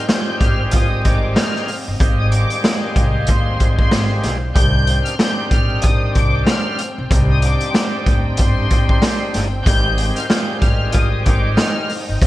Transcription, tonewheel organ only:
0.07 D#3 G3 G#3 C4 G4
2.00 D#3 G3 G#3 C4 G4
4.55 D#3 G3 C4 D4 G4
5.19 D#3 G3 C4 D4 G4
7.10 G3 C4 D4 D#4 G4
9.65 D#3 G3 G#3 C4 G4
10.29 D#3 G3 G#3 C4 G4

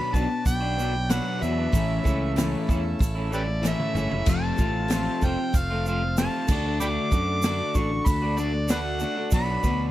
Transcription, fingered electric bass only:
0.14 B1
0.46 B1
1.42 E2
1.73 A1
2.05 C#2
2.69 E2
3.00 A1
3.95 G1
4.11 F#1
4.27 F1
4.59 A1
5.23 F1
5.54 F1
6.49 D2
7.12 F#2
7.75 A1
8.06 D2
9.32 B1
9.63 D2

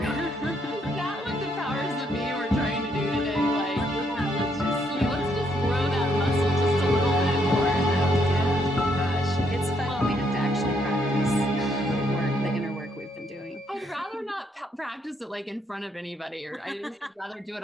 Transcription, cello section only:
0.01 D2
0.43 D2
0.84 D2
1.26 D2
1.68 D2
2.09 D2
2.51 D2
2.93 D2
3.34 D2
3.76 D2
4.18 D2
4.59 D2
5.01 F#2
10.01 C#2

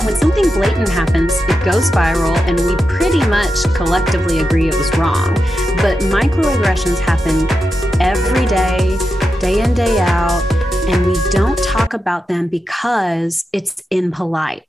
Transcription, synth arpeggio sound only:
0.00 F#5
0.11 F#4
0.22 E4
0.43 F#4
0.54 E4
0.65 F#4
0.75 F#4
0.97 G4
1.07 E4
1.18 F#4
1.29 G4
1.50 F#4
1.61 F#5
1.72 G5
1.83 E4
1.93 F#4
2.15 F#4
2.25 G4
2.36 F#4
2.47 F#4
2.68 G4
2.79 E4
2.90 F#4
3.00 F#4
3.22 F#4
3.33 F#4
3.43 F#5
3.54 F#4
3.65 E4
3.86 F#4
3.97 E4
4.08 F#4
4.18 F#4
4.40 G4
4.50 E4
4.61 F#4
4.72 F#4
4.93 G4
5.04 F#4
5.15 A#4
5.25 F#4
5.36 F#4
5.58 F#4
5.68 G4
5.79 F#4
5.90 F#4
6.11 G4
6.22 E4
6.33 F#4
6.43 F#4
6.65 F#4
6.75 F#4
6.86 F#5
6.97 F#4
7.08 E4
7.29 F#4
7.40 E4
7.50 F#4
7.61 F#4
7.83 G4
7.93 E4
8.04 F#4
8.15 F#4
8.25 A#4
8.36 F#4
8.47 A#4
8.57 F#4
8.68 F#4
8.79 F#4
9.00 F#4
9.11 G4
9.22 F#4
9.32 G4
9.54 G4
9.65 E4
9.75 F#4
9.86 F#4
10.08 F#4
10.18 F#4
10.29 F#5
10.40 F#4
10.50 E4
10.72 F#4
10.82 E4
10.93 F#4
11.04 F#4
11.25 G4
11.36 E4
11.47 F#4
11.58 F#4
11.79 G4

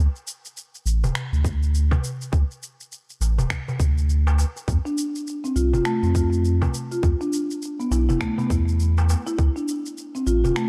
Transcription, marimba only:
4.85 D4
5.44 C4
5.56 F4
5.74 F4
5.85 A3
6.03 C4
6.15 F4
6.92 F4
7.21 D4
7.80 B3
7.92 E4
8.09 E4
8.21 A3
8.38 B3
8.50 E4
9.27 E4
9.56 D4
10.15 C4
10.27 F4
10.44 F4
10.56 A3

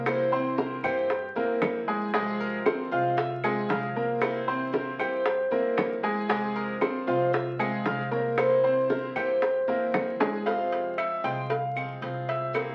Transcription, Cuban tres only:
0.07 C5
0.58 A#4
0.84 C5
2.15 G#4
2.40 A#4
2.91 C5
3.17 E5
3.69 F5
4.21 C5
4.73 A#4
4.99 C5
6.30 G#4
6.56 A#4
7.08 C5
7.33 E5
7.86 F5
8.11 C#5
8.38 C5
8.90 A#4
9.16 C5

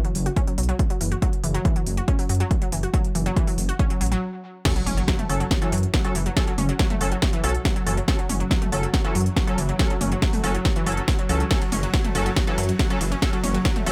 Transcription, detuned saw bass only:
0.15 F#1
0.58 B1
1.01 F#1
1.44 F#1
1.87 F#1
2.29 F#2
2.72 F#1
3.15 F#1
3.58 F#1
4.01 A1
4.87 F#1
5.29 F#1
5.72 F#2
6.15 F#1
6.58 F#1
7.01 F#1
7.44 B1
7.86 F#1
8.29 F#1
8.72 F#1
9.15 F#2
9.58 F#1
10.01 F#1
10.44 F#1
10.87 F#1
11.29 C#2
11.72 F#1
12.15 F#1
12.58 F#2
13.01 F#1
13.44 F#1
13.87 F#1

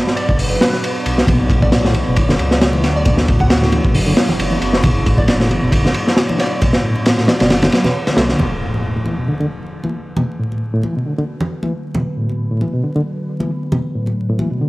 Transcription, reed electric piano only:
1.28 B2
1.50 A2
1.85 A2
1.95 E3
2.07 B2
2.17 D3
2.29 D3
2.73 E3
3.06 B2
3.28 A2
3.63 A2
3.73 E3
3.85 B2
3.95 D3
4.07 D3
4.51 E3
4.83 B2
5.06 A2
5.40 A2
5.50 E3
5.62 B2
5.73 D3
5.85 D3
6.29 E3
6.61 B2
6.84 A2
7.18 A2
7.28 E3
7.40 B2
7.50 D3
7.63 D3
7.73 F#3
7.85 B2
8.07 D3
8.17 A3
8.29 D3
8.39 B2
8.62 A2
8.96 A2
9.06 E3
9.18 B2
9.28 D3
9.40 D3
9.84 E3
10.17 B2
10.39 A2
10.74 A2
10.84 E3
10.96 B2
11.06 D3
11.18 D3
11.63 E3
11.95 B2
12.17 A2
12.51 A2
12.61 E3
12.74 B2
12.84 D3
12.96 D3
13.40 E3
13.73 B2
13.95 A2
14.29 A2
14.39 E3
14.51 B2
14.61 D3

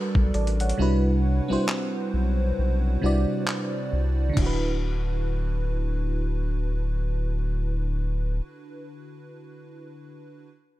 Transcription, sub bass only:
0.15 B1
0.35 A1
0.79 C2
1.50 B1
2.14 B1
2.59 B1
3.04 C2
3.93 C2
4.37 D1

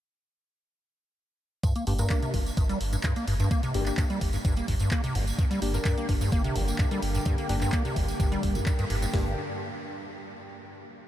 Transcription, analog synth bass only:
1.87 G1
2.34 G1
2.57 G1
2.81 G1
3.28 G1
3.74 G1
4.21 G1
4.45 G1
4.68 G1
5.15 G1
5.62 G1
6.09 G1
6.32 G1
6.56 G1
7.03 G1
7.49 G1
7.96 G1
8.20 G1
8.43 G1
8.90 G1
9.14 G1

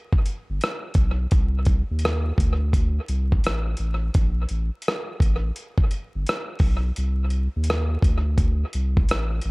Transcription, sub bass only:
0.50 G1
0.95 B1
1.32 C2
1.91 D#2
2.38 D2
3.09 C2
3.45 A1
3.79 A1
4.15 A#1
4.50 A1
5.21 A1
6.15 G1
6.60 B1
6.98 C2
7.56 D#2
8.03 D2
8.75 C2
9.10 A1
9.45 A1

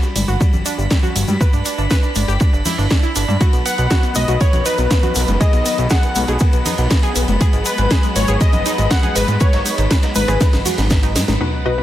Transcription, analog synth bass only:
0.16 G1
0.28 G1
0.53 G1
0.78 G1
1.16 G1
1.28 G2
1.53 G1
1.78 G1
2.16 G1
2.28 G1
2.53 G1
2.78 G1
3.16 G1
3.28 G2
3.53 B1
3.78 B1
4.16 B1
4.28 B1
4.53 B1
4.78 B1
5.16 B1
5.28 F#1
5.53 B1
5.78 B1
6.16 B1
6.28 B1
6.53 B1
6.78 B1
7.16 B1
7.28 F#1
7.53 G#1
7.78 G#1
8.16 G#1
8.28 G#1
8.53 G#1
8.78 G#1
9.16 G#1
9.28 G#2
9.53 G#1
9.78 G#1
10.16 G#1
10.28 G#1
10.53 G#1
10.78 G#1
11.16 G#2
11.28 G#1

